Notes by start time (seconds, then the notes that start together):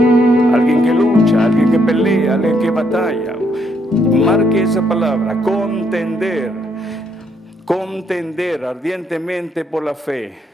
Already playing: A1 C3 B3
0.00 A4
0.37 A4
0.76 E4
1.14 A1 A3
1.56 B3
1.99 G3 A4
2.43 A3 B4
2.91 A4
3.40 G4
3.91 A1 A3
3.98 A2
4.05 C4
4.12 E4
4.20 A4
4.27 E5